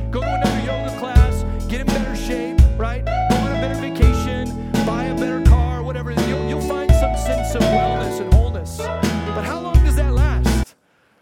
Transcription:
Already playing: upright bass A1, steel-string acoustic guitar A2
0.22 resonator guitar played with a steel bar F#5
0.44 steel-string acoustic guitar E3 A3 C#4 E4, resonator guitar played with a steel bar C#5, snare, closed hi-hat
0.68 resonator guitar played with a steel bar E5
0.88 closed hi-hat
0.93 resonator guitar played with a steel bar C#5
1.15 upright bass E1, steel-string acoustic guitar E2, resonator guitar played with a steel bar A4, kick, closed hi-hat
1.60 closed hi-hat
1.87 steel-string acoustic guitar E3 A3 C#4 E4, snare, closed hi-hat
2.29 steel-string acoustic guitar C#4 E4, closed hi-hat
2.58 upright bass A1, steel-string acoustic guitar A2, kick, closed hi-hat
3.07 resonator guitar played with a steel bar F#5
3.30 steel-string acoustic guitar E3 A3 C#4 E4, resonator guitar played with a steel bar C#5, snare, closed hi-hat
3.54 resonator guitar played with a steel bar E5
3.74 closed hi-hat
3.78 resonator guitar played with a steel bar C#5
4.02 upright bass E1, steel-string acoustic guitar E2, resonator guitar played with a steel bar A4, kick, closed hi-hat
4.46 closed hi-hat
4.74 steel-string acoustic guitar E3 A3 C#4 E4, snare, closed hi-hat
5.17 steel-string acoustic guitar C#4 E4, closed hi-hat
5.45 upright bass D2, steel-string acoustic guitar D3, kick, closed hi-hat
6.17 steel-string acoustic guitar D3 A3 D4 F#4, snare, closed hi-hat
6.61 steel-string acoustic guitar D4 F#4, closed hi-hat
6.89 upright bass A1, steel-string acoustic guitar A2, resonator guitar played with a steel bar E5, kick, closed hi-hat
7.01 resonator guitar played with a steel bar F#5
7.14 resonator guitar played with a steel bar D5
7.25 resonator guitar played with a steel bar E5
7.32 closed hi-hat
7.38 resonator guitar played with a steel bar F#5
7.50 resonator guitar played with a steel bar D5
7.60 steel-string acoustic guitar D3 A3 D4 F#4, resonator guitar played with a steel bar E5, snare, closed hi-hat
7.72 resonator guitar played with a steel bar F#5
7.84 resonator guitar played with a steel bar D5
7.96 resonator guitar played with a steel bar B4
8.03 steel-string acoustic guitar D4 F#4, closed hi-hat
8.32 upright bass E2, kick, closed hi-hat
8.79 resonator guitar played with a steel bar B4 E5
9.02 steel-string acoustic guitar E3 G#3 B3 E4, resonator guitar played with a steel bar G#4 C#5, snare, closed hi-hat
9.26 resonator guitar played with a steel bar G#4
9.46 steel-string acoustic guitar B3 E4, closed hi-hat
9.74 upright bass B1, steel-string acoustic guitar B2, kick, closed hi-hat
10.17 kick, closed hi-hat
10.45 steel-string acoustic guitar E3 G#3 B3 E4, snare, closed hi-hat

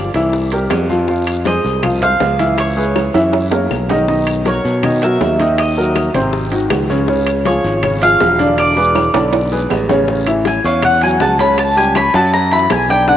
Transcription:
Already playing: mandolin D5
0.14 fingered electric bass C2, grand piano E3 E4 E5, high bongo, high conga, high timbale, short guiro
0.33 high bongo, long guiro
0.52 grand piano G3 G4 A#4, high bongo, high timbale
0.70 fingered electric bass F2, high bongo, low bongo, high conga, high timbale, low timbale, short guiro, claves
0.89 grand piano F3 F4 F5, high conga, short guiro
1.08 grand piano F3 F4 F5, high bongo, long guiro
1.27 high conga, high timbale, claves
1.45 grand piano G#3 G#4 C5, mandolin D#5, high bongo, high conga, high timbale, low timbale, short guiro
1.64 fingered electric bass C2, high conga, short guiro
1.83 grand piano F3 F4 F5, high bongo, high conga, low conga, high timbale, long guiro, claves
2.02 grand piano G#3 G#4 C5, mandolin F5, high conga, low conga, high timbale
2.20 fingered electric bass C#2, high bongo, low bongo, high conga, low timbale, short guiro
2.39 grand piano E3 E4 E5, high conga, high timbale, short guiro
2.58 mandolin C#5, high bongo, high timbale, long guiro, claves
2.77 grand piano G#3 G#4 B4, high bongo, high conga
2.96 high bongo, high conga, high timbale, short guiro, claves
3.14 fingered electric bass F#2, grand piano E3 E4 E5, high bongo, high timbale, short guiro
3.33 high bongo, high timbale, long guiro
3.52 grand piano A#3 A#4 C#5, high bongo, high conga, low timbale
3.71 fingered electric bass B1, low bongo, high conga, short guiro, claves
3.89 grand piano D#3 D#4 D#5, low bongo, high conga, low timbale, short guiro
4.08 grand piano D#3 D#4 D#5, high bongo, long guiro
4.27 high conga, high timbale, claves
4.45 grand piano F#3 F#4 A#4, mandolin C#5, high bongo, high conga, high timbale, low timbale, short guiro
4.65 fingered electric bass B2, high conga, short guiro
4.83 grand piano D#3 D#4 D#5, high bongo, high conga, low conga, high timbale, long guiro, claves
5.02 grand piano F#3 F#4 A#4, mandolin E5, high conga, high timbale
5.21 fingered electric bass D#2, high bongo, low bongo, high conga, low timbale, short guiro
5.40 grand piano D#3 D#4 D#5, high conga, high timbale, short guiro
5.58 mandolin D#5, high bongo, high timbale, long guiro, claves
5.77 grand piano F#3 F#4 A#4, high bongo, high conga
5.95 high bongo, high conga, high timbale, low timbale, short guiro, claves
6.14 fingered electric bass G#1, grand piano C3 C4 C5, high bongo, high timbale, short guiro
6.33 high bongo, high conga, long guiro
6.52 grand piano D#3 D#4 F#4, high bongo, high conga, high timbale
6.70 fingered electric bass C#2, high bongo, low bongo, high conga, high timbale, low timbale, short guiro, claves
6.89 grand piano C#3 C#4 C#5, high conga, short guiro
7.08 grand piano C#3 C#4 C#5, high bongo, long guiro
7.27 high conga, high timbale, claves
7.45 grand piano F3 F4 G#4, mandolin C#5, high bongo, high conga, high timbale, low timbale, short guiro
7.64 fingered electric bass G#1, high conga, short guiro
7.83 grand piano C#3 C#4 C#5, high bongo, high conga, low conga, high timbale, long guiro, claves
8.02 grand piano F3 F4 G#4, mandolin F5, high conga, high timbale
8.21 fingered electric bass E1, high bongo, low bongo, high conga, low timbale, short guiro
8.39 grand piano D3 D4 D5, high conga, high timbale, short guiro
8.58 mandolin D5, high bongo, high conga, high timbale, long guiro, claves
8.77 grand piano G#3 G#4 B4, high bongo, high conga
8.95 high conga, high timbale, short guiro, claves
9.14 fingered electric bass B1, grand piano D3 D4 D5, low bongo, high timbale, short guiro
9.33 low bongo, high timbale, long guiro
9.52 grand piano G#3 G#4 B4, high conga
9.70 fingered electric bass A1, high conga, low timbale, short guiro, claves
9.89 grand piano C#3 C#4 C#5, low bongo, high conga, low timbale, short guiro
10.08 grand piano C#3 C#4 C#5, high bongo, long guiro
10.26 grand piano E3 E4 E5, high conga, high timbale, claves
10.45 mandolin G#5, high bongo, high conga, high timbale, low timbale, short guiro
10.64 fingered electric bass E2, grand piano C#4 C#5 C#6, mandolin F5, high conga, short guiro
10.82 mandolin F#5, high bongo, high conga, low conga, high timbale, long guiro, claves
11.01 grand piano F#3 F#4 F#5, mandolin G#5, high conga, high timbale
11.20 fingered electric bass C#2, mandolin A5, high bongo, low bongo, high conga, low timbale, short guiro
11.38 grand piano C#3 C#4 C#5, mandolin B5, high conga, high timbale, short guiro
11.58 mandolin A5, high bongo, high timbale, long guiro, claves
11.76 grand piano G3 G4 G5, mandolin G#5, high bongo, high conga
11.95 grand piano C#4 C#5 C#6, mandolin B5, high bongo, high conga, high timbale, low timbale, short guiro, claves
12.13 fingered electric bass F#2, grand piano F#3 F#4 F#5, mandolin A5, high bongo, high timbale, short guiro
12.33 mandolin A#5, high bongo, high conga, long guiro
12.51 grand piano E3 E4 E5, mandolin B5, high bongo, high conga, high timbale
12.70 fingered electric bass B1, mandolin G#5, high bongo, low bongo, high conga, high timbale, low timbale, short guiro, claves
12.89 grand piano D4 D5 D6, mandolin G5, high conga, short guiro
13.08 grand piano D3 D4 D5, mandolin F#5, high bongo, long guiro

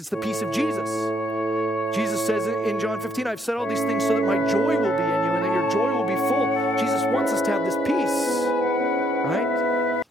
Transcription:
0.12 bassoon A2, french horn A3, clarinet E4, oboe C#5
3.58 bassoon A2, french horn A3, clarinet C#4, oboe C#5, flute E5
4.23 oboe B4
4.84 french horn C#4, clarinet E4, oboe A4, flute A5
5.42 oboe C#5
5.99 french horn C#4, oboe C#5, flute F#5
6.56 oboe A4
7.13 bassoon G#2, oboe B4, flute E5
7.88 flute G#5
8.25 french horn B3, clarinet E4
8.61 flute F#5
8.80 french horn C#4
9.34 french horn B3, oboe B4, flute E5

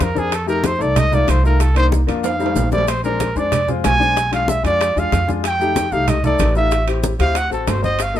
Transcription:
0.00 upright bass F2, trumpet A#4, high bongo, low bongo, high conga, high timbale, maracas
0.15 grand piano C4 D4 A#4, trumpet G#4, high bongo, high conga, maracas
0.32 trumpet A4, high bongo, high conga, high timbale, maracas
0.47 grand piano A3 D#4 G4, trumpet A#4, high conga, maracas
0.64 trumpet C5, high bongo, high conga, high timbale, maracas
0.78 upright bass C2, grand piano A3 D#4 A4, trumpet D5, high conga, maracas
0.96 trumpet D#5, high bongo, high conga, low conga, high timbale, maracas
1.11 grand piano A3 D#4 F4, trumpet D5, high conga, low conga, maracas
1.28 upright bass C2, trumpet C5, high bongo, low bongo, high conga, high timbale, maracas
1.43 grand piano A3 D#4 F4, trumpet A#4, high conga, maracas
1.60 trumpet A4, high bongo, high conga, high timbale, maracas
1.75 grand piano A#3 D4 D#4, trumpet C5, high conga, high timbale, maracas
1.92 high bongo, high conga, maracas
2.07 upright bass F2, grand piano A#3 D4 F4, high bongo, high conga, high timbale, maracas
2.24 trumpet F5, high bongo, high conga, high timbale, maracas
2.39 grand piano G3 A3 D#4, high conga, maracas
2.46 high timbale
2.56 upright bass A#1, low bongo, high conga, low timbale, maracas
2.71 grand piano G3 A3 C4, trumpet D5, low bongo, high conga, maracas
2.78 low timbale
2.88 trumpet C5, high bongo, high conga, high timbale, maracas
3.04 grand piano G#3 C4 D4, trumpet A#4, high conga, maracas
3.20 high bongo, high conga, high timbale, maracas
3.36 upright bass F2, grand piano G#3 C4 D4, trumpet D5, high conga, maracas
3.52 high bongo, high conga, low conga, high timbale, maracas
3.68 grand piano G#3 C4 F4, high conga, low conga, maracas
3.84 upright bass B1, trumpet G#5, high bongo, low bongo, high conga, high timbale, low timbale, maracas
3.99 grand piano G#3 C4 D4, high conga, maracas
4.16 high bongo, high conga, high timbale, maracas
4.31 grand piano G#3 D4 F4, trumpet F5, high conga, high timbale, maracas
4.48 trumpet E5, high bongo, high conga, maracas
4.63 upright bass F2, grand piano G#3 D4 F4, trumpet D5, high bongo, high conga, high timbale, maracas
4.81 high bongo, high conga, high timbale, maracas
4.96 upright bass E2, grand piano G#3 D4 F4, trumpet F5, high bongo, high conga, maracas
5.12 upright bass F2, high bongo, low bongo, high conga, high timbale, maracas
5.27 grand piano G#3 D4 F4, high bongo, high conga, maracas
5.44 trumpet G5, high bongo, high conga, high timbale, maracas
5.59 grand piano A3 D#4 G4, high conga, maracas
5.76 high bongo, high conga, high timbale, maracas
5.92 upright bass C2, grand piano A3 D#4 G4, trumpet F5, high conga, maracas
6.08 trumpet D#5, high bongo, high conga, low conga, high timbale, maracas
6.24 grand piano A3 D#4 A4, trumpet D5, high conga, low conga, maracas
6.39 upright bass A1, high bongo, low bongo, high conga, high timbale, maracas
6.55 grand piano A3 D#4 F4, trumpet E5, high conga, maracas
6.71 high bongo, high conga, high timbale, maracas
6.87 grand piano C4 E4 G4, high conga, high timbale, maracas
7.03 high bongo, high conga, maracas
7.19 upright bass D2, grand piano C4 E4 G4, trumpet F5, high bongo, high conga, high timbale, maracas
7.35 trumpet F#5, high bongo, high conga, high timbale, maracas
7.50 upright bass A1, grand piano C4 F#4 A4, trumpet A4, high bongo, high conga, maracas
7.67 upright bass G1, trumpet C5, high bongo, low bongo, high conga, high timbale, low timbale, maracas
7.82 grand piano C4 F#4 C5, trumpet D#5, high bongo, high conga, maracas
7.99 trumpet F5, high bongo, high conga, high timbale, maracas
8.14 grand piano A#3 F4 A4, trumpet D#5, high conga, maracas

